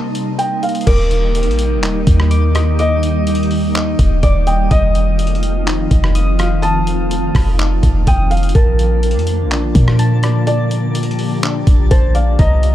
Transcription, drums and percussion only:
0.15 closed hi-hat medium
0.39 closed hi-hat medium
0.63 closed hi-hat medium
0.69 closed hi-hat medium
0.75 closed hi-hat medium
0.81 closed hi-hat medium
0.87 kick loud
0.87 closed hi-hat medium
0.87 crash loud
1.11 closed hi-hat medium
1.35 closed hi-hat medium
1.43 closed hi-hat medium
1.51 closed hi-hat soft
1.59 closed hi-hat medium
1.83 clap loud
1.83 closed hi-hat medium
2.07 kick loud
2.07 closed hi-hat medium
2.20 cross-stick loud
2.31 closed hi-hat medium
2.55 cross-stick loud
2.55 closed hi-hat medium
2.79 closed hi-hat medium
3.03 closed hi-hat medium
3.27 closed hi-hat medium
3.35 closed hi-hat medium
3.43 closed hi-hat soft
3.51 open hi-hat medium
3.75 clap loud
3.75 closed hi-hat medium
3.99 kick loud
3.99 closed hi-hat medium
4.23 kick loud
4.23 closed hi-hat medium
4.47 closed hi-hat medium
4.71 kick loud
4.71 closed hi-hat medium
4.95 closed hi-hat medium
5.19 closed hi-hat medium
5.27 closed hi-hat medium
5.35 closed hi-hat soft
5.43 closed hi-hat medium
5.67 clap loud
5.67 closed hi-hat medium
5.91 kick loud
5.91 closed hi-hat medium
6.04 cross-stick loud
6.15 closed hi-hat medium
6.39 cross-stick medium
6.39 closed hi-hat medium
6.63 closed hi-hat medium
6.87 closed hi-hat medium
7.11 closed hi-hat medium
7.35 kick loud
7.35 cross-stick loud
7.35 open hi-hat medium
7.59 clap loud
7.59 closed hi-hat medium
7.83 kick loud
7.83 closed hi-hat medium
8.07 kick loud
8.07 closed hi-hat medium
8.31 closed hi-hat medium
8.37 closed hi-hat medium
8.43 closed hi-hat medium
8.49 closed hi-hat medium
8.55 kick loud
8.55 closed hi-hat medium
8.79 closed hi-hat medium
9.03 closed hi-hat medium
9.11 closed hi-hat medium
9.19 closed hi-hat soft
9.27 closed hi-hat medium
9.51 clap loud
9.51 closed hi-hat medium
9.75 kick loud
9.75 closed hi-hat medium
9.88 cross-stick loud
9.99 closed hi-hat medium
10.23 cross-stick medium
10.23 closed hi-hat medium
10.47 closed hi-hat medium
10.71 closed hi-hat medium
10.95 closed hi-hat medium
11.03 closed hi-hat medium
11.11 closed hi-hat soft
11.19 open hi-hat medium
11.43 clap loud
11.43 closed hi-hat medium
11.67 kick loud
11.67 closed hi-hat medium
11.91 kick loud
11.91 closed hi-hat medium
12.15 closed hi-hat medium
12.39 kick loud
12.39 closed hi-hat medium
12.63 closed hi-hat medium

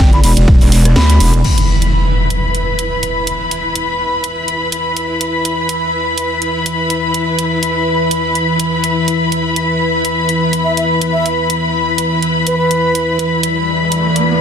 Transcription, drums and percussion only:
0.13 snare medium
0.13 closed hi-hat soft
0.24 open hi-hat loud
0.24 ride medium
0.37 closed hi-hat medium
0.37 ride soft
0.48 kick loud
0.48 ride medium
0.61 snare soft
0.61 open hi-hat medium
0.72 snare medium
0.72 open hi-hat loud
0.72 ride medium
0.85 cross-stick medium
0.85 closed hi-hat medium
0.96 snare loud
0.96 ride medium
1.10 snare medium
1.10 closed hi-hat medium
1.20 open hi-hat loud
1.20 ride medium
1.34 closed hi-hat medium
1.44 crash medium
1.58 closed hi-hat medium
1.82 closed hi-hat medium
2.30 closed hi-hat medium
2.55 closed hi-hat soft
2.79 closed hi-hat medium
3.03 closed hi-hat soft
3.27 closed hi-hat medium
3.51 closed hi-hat soft
3.75 closed hi-hat medium
4.24 closed hi-hat medium
4.48 closed hi-hat soft
4.72 closed hi-hat medium
4.97 closed hi-hat soft
5.21 closed hi-hat medium
5.45 closed hi-hat soft
5.69 closed hi-hat medium
6.18 closed hi-hat medium
6.42 closed hi-hat soft
6.66 closed hi-hat medium
6.90 closed hi-hat soft
7.14 closed hi-hat medium
7.39 closed hi-hat soft
7.63 closed hi-hat medium
8.11 closed hi-hat medium
8.35 closed hi-hat soft
8.60 closed hi-hat medium
8.84 closed hi-hat soft
9.08 closed hi-hat medium
9.32 closed hi-hat soft
9.56 closed hi-hat medium
10.05 closed hi-hat medium
10.29 closed hi-hat soft
10.53 closed hi-hat medium
10.77 closed hi-hat soft
11.01 closed hi-hat medium
11.26 closed hi-hat medium
11.50 closed hi-hat medium
11.98 closed hi-hat medium
12.22 closed hi-hat soft
12.47 closed hi-hat medium
12.71 closed hi-hat soft
12.95 closed hi-hat medium
13.19 closed hi-hat medium
13.43 closed hi-hat medium
13.92 closed hi-hat medium
14.16 closed hi-hat soft

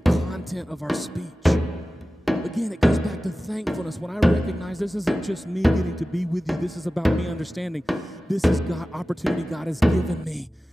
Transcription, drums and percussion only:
0.06 frame drum medium
0.62 frame drum soft
0.90 frame drum soft
1.45 frame drum medium
2.01 frame drum soft
2.28 frame drum soft
2.83 frame drum medium
3.39 frame drum soft
3.67 frame drum soft
4.23 frame drum medium
4.51 frame drum soft
4.79 frame drum soft
5.07 frame drum soft
5.65 frame drum soft
6.49 frame drum soft
7.05 frame drum soft
7.89 frame drum soft
8.44 frame drum medium
9.26 frame drum soft
9.82 frame drum medium
10.10 frame drum soft

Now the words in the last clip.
content of our speech. Again, it goes back to thankfulness. When I recognize this isn't just me getting to be with you, this is about me understanding this is God opportunity God has given me